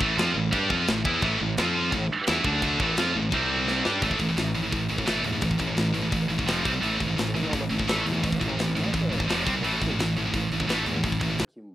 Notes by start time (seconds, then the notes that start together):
0.00 A1 A2 E3 A3, kick
0.18 F2 F3 C4 F4, snare, crash
0.36 A1 A2 E3
0.53 G2 G3 D4 G4, kick, crash
0.70 F2 F3 C4 F4, kick
0.88 A1 A2 E3, snare, crash
1.05 E2 E3 B3 E4, kick
1.22 A1 A2 E3 A3, kick, crash
1.40 A1 A2 E3
1.57 F2 F3 C4 F4, snare, crash
1.92 A1 A2 E3, kick, crash
2.27 E2 E3 B3 E4, snare, crash
2.44 D2 D3 A3 D4, kick
2.62 kick, crash
2.79 A1 A2 E3 A3, kick
2.97 F2 F3 C4 F4, snare, crash
3.14 A1 A2 E3
3.31 C2 C3 G3 C4, kick, crash
3.68 snare
3.84 G2 G3 D4 G4, snare
4.02 A1 A2 E3 A3, kick, open hi-hat
4.11 kick
4.19 A1 A2 E3, kick, open hi-hat
4.29 A2 E3
4.37 A1 A2 E3, snare, open hi-hat
4.54 A2 E3, open hi-hat
4.64 A2 E3
4.72 A1 A2 E3, kick, open hi-hat
4.89 A1 A2 E3, open hi-hat
4.98 A2 E3, kick
5.06 A1 A2 E3 A3, snare, open hi-hat
5.24 E2 A2 E3, open hi-hat
5.33 A2 E3
5.41 A1 A2 E3, kick, open hi-hat
5.51 kick
5.58 A1 A2 E3, kick, open hi-hat
5.66 A2 E3
5.77 A1 A2 E3, snare, open hi-hat
5.93 A2 E3, open hi-hat
6.02 A2 E3
6.11 A1 A2 E3, kick, open hi-hat
6.29 A1 A2 E3, open hi-hat
6.38 A2 E3, kick
6.47 F1 F2 C3 F3, snare, open hi-hat
6.64 C2 C3 G3 C4, kick, open hi-hat
6.74 C3 G3
6.82 A1 A2 E3 A3, open hi-hat
7.00 A1 A2 E3, kick, open hi-hat
7.08 A2 E3
7.17 A1 A2 E3, snare, open hi-hat
7.35 A2 E3, open hi-hat
7.44 A2 E3
7.52 A1 A2 E3, kick, open hi-hat
7.70 A1 A2 E3, open hi-hat
7.79 A2 E3, kick
7.87 A1 A2 E3 A3, snare, open hi-hat
8.05 E2 A2 E3, open hi-hat
8.14 A2 E3
8.23 A1 A2 E3, kick, open hi-hat
8.32 kick
8.41 A1 A2 E3, kick, open hi-hat
8.49 A2 E3
8.57 A1 A2 E3, snare, open hi-hat
8.75 A2 E3, open hi-hat
8.84 A2 E3
8.93 A1 A2 E3, kick, open hi-hat
9.11 E1 A2 E3, open hi-hat
9.20 A2 E3, kick
9.28 F1 F2 C3 F3, snare, open hi-hat
9.47 C2 C3 G3 C4, kick, open hi-hat
9.56 C3 G3
9.64 A1 A2 E3 A3, open hi-hat
9.82 A1 A2 E3, kick, open hi-hat
9.91 A2 E3
9.99 A1 A2 E3, snare, open hi-hat
10.17 A2 E3, open hi-hat
10.27 A2 E3
10.34 A1 A2 E3, kick, open hi-hat
10.51 A1 A2 E3, open hi-hat
10.60 A2 E3, kick
10.69 A1 A2 E3 A3, snare, open hi-hat
10.86 E2 A2 E3, open hi-hat
10.96 A2 E3
11.04 A1 A2 E3, kick, open hi-hat
11.12 kick
11.21 A1 A2 E3, kick, open hi-hat
11.31 A2 E3
11.39 A1 A2 E3, snare, open hi-hat